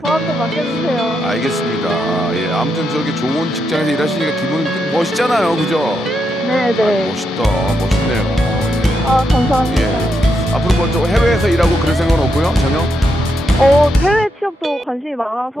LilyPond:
<<
  \new Staff \with { instrumentName = "Lead electric guitar" } { \time 4/4 \key a \major \tempo 4 = 130 cis''4 b'4 b'4 gis'4 | a'4 b'4. r4. | d''4 cis''4 cis''4 a'4 | b'4 cis''4. r4. |
d''4 cis''4 cis''4 b'4 | fis''4 e''4 e''4 b'4 | cis''4 b'8 e''2~ e''8~ | e''2. r8 b'8 | }
  \new Staff \with { instrumentName = "Overdriven electric guitar" } { \time 4/4 \key a \major <a b e' a'>4 <a b e' a'>4 <a b e' a'>8 <b e' a'>8 <a b e' a'>4 | <a b e' a'>4 <a b e' a'>4 <a b e' a'>8 <b e' a'>8 <a b e' a'>4 | <fis cis' fis' a'>4 <fis cis' fis' a'>4 <fis cis' fis' a'>8 <cis' fis' a'>8 <fis cis' fis' a'>4 | <fis cis' fis' a'>4 <fis cis' fis' a'>4 <fis cis' fis' a'>8 <cis' fis' a'>8 <fis cis' fis' a'>4 |
<a b e' a'>4 <a b e' a'>4 <a b e' a'>8 <b e' a'>8 <a b e' a'>4 | <a b e' a'>4 <a b e' a'>4 <a b e' a'>8 <b e' a'>8 <a b e' a'>4 | <e b d' gis'>4 <e b d' gis'>4 <e b d' gis'>8 <b d' gis'>8 <e b d' gis'>4 | <e b d' gis'>4 <e b d' gis'>4 r2 | }
  \new Staff \with { instrumentName = "Clean electric guitar" } { \time 4/4 \key a \major <a b e' a'>8 <b e' a'>8 <a b e' a'>4. <b e' a'>8 <a b e' a'>8 <b e' a'>8 | <a b e' a'>8 <b e' a'>8 <a b e' a'>4. <b e' a'>8 <a b e' a'>8 <b e' a'>8 | <fis a cis'>8 <a cis'>8 <fis a cis'>4. <a cis'>8 <fis a cis'>8 <a cis'>8 | <fis a cis'>8 <a cis'>8 <fis a cis'>4. <a cis'>8 <fis a cis'>8 <a cis' gis'>8 |
<a b e' a'>8 <b e' a'>8 <a b e' a'>4. <b e' a'>8 <a b e' a'>8 <b e' a'>8 | <a b e' a'>8 <b e' a'>8 <a b e' a'>4. <b e' a'>8 <a b e' a'>8 <b e' a'>8 | <e gis b e' gis' d''>8 <b e' gis' d''>8 <b e' gis' d''>4. <b e' gis' d''>8 <b e' gis' d''>8 <b e' gis' d''>8 | <e gis b e' gis' d''>8 <b e' gis' d''>8 <b e' gis' d''>4 r2 | }
  \new Staff \with { instrumentName = "Twelve-string acoustic guitar" } { \time 4/4 \key a \major e8 b8 e8 b8 e8 e8 e'8 b8 | e8 b8 e8 b8 e8 e8 e'8 b8 | fis8 a8 a8 cis'8 fis8 a4 cis'8 | fis8 a8 a8 cis'8 fis8 a4 cis'8 |
e8 b8 b8 e'8 e8 b8 a'8 e'8 | e8 b8 b8 e'8 e8 b8 a'8 e'8 | b8 d'8 b8 d'8 b8 b8 gis'8 d'8 | b8 d'8 b8 d'8 r2 | }
  \new Staff \with { instrumentName = "Fingered electric bass" } { \clef bass \time 4/4 \key a \major r1 | r1 | r1 | r1 |
a,,8 a,,8 a,,8 a,,8 a,,8 a,,8 a,,8 a,,8 | a,,4 a,,8 a,,8 a,,8 a,,8 a,,8 a,,8 | e,,8 e,,8 e,,8 e,,8 e,,8 e,,8 e,,8 e,,8 | e,,4 e,,8 e,,8 r2 | }
  \new DrumStaff \with { instrumentName = "Drums" } \drummode { \time 4/4 r4 r4 r4 r4 | r4 r4 r4 r4 | r4 r4 r4 r4 | r4 r4 r4 r4 |
<hh bd>8 hh16 hh16 <hh bd sn>8 hh8 <hh bd>8 hh16 hh16 <hh bd sn>8 hh16 hh16 | <hh bd>8 hh16 hh16 <hh bd sn>8 hh16 <hh sn>16 <hh bd>8 hh8 <hh bd sn>8 hh16 hh16 | <hh bd>8 hh16 hh16 <hh bd sn>8 hh16 sn16 <hh bd>8 hh16 hh16 <hh bd sn>8 hh16 hh16 | <hh bd>8 hh16 hh16 <hh bd sn>8 hh16 hh16 <cymc bd>4 r4 | }
>>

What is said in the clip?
저한테 맡겨주세요. 알겠습니다. 예, 아무튼 저기 좋은 직장에서 일하시니까 기분은 그 멋있잖아요, 그죠? 네 네. 아, 멋있다, 멋있네요. 예. 아, 예, 감사합니다. 예. 앞으로 뭐 좀 해외에서 일하고 그럴 생각은 없고요, 전혀. 어, 해외 취업도 관심이 많아서.